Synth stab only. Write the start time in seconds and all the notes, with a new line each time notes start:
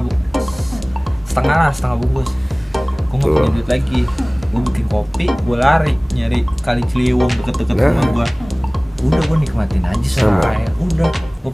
0.34 A#3 D#4 G4 C5
1.44 A#3 D#4 G4 C5
2.74 A#3 D#4 G4 C5
3.36 A#3 D#4 G4 C5
5.28 A#3 D#4 G4 C5
7.20 A#3 D#4 G4 C5
8.02 A#3 D#4 G4 C5
9.12 A#3 D#4 G4 C5
10.42 A#3 D#4 G4 C5
11.04 A#3 D#4 G4 C5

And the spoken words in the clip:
bu- setengah lah setengah bungkus. Gue nggak punya duit lagi. Gue bikin kopi gue lari nyari kali ciliwung deket-deket Nah. rumah gue udah gue nikmatin aja Sama. suara air udah. Gue